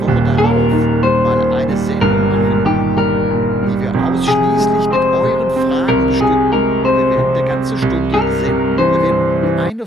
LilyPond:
<<
  \new Staff \with { instrumentName = "Clean electric guitar" } { \time 6/8 \key f \minor \tempo 4. = 62 r8 bes'4 c''4 r8 | bes'4 g'8 bes'4 r8 | r8 aes'4 c''4. | bes'8 aes'8 bes'8 c''4 r8 |
r8 bes'4 c''4. | }
  \new Staff \with { instrumentName = "Grand piano" } { \clef bass \time 6/8 \key f \minor <ees,, ees, bes, g>8 bes,8 ees8 g8 bes,8 g8 | <g,, g,>8 bes,8 ees8 g8 bes,8 g8 | <f,, f,>8 c8 aes8 c'8 c8 c'8 | c,8 c8 aes8 c'8 c8 c'8 |
c,8 g,8 c8 e8 g,8 e8 | }
>>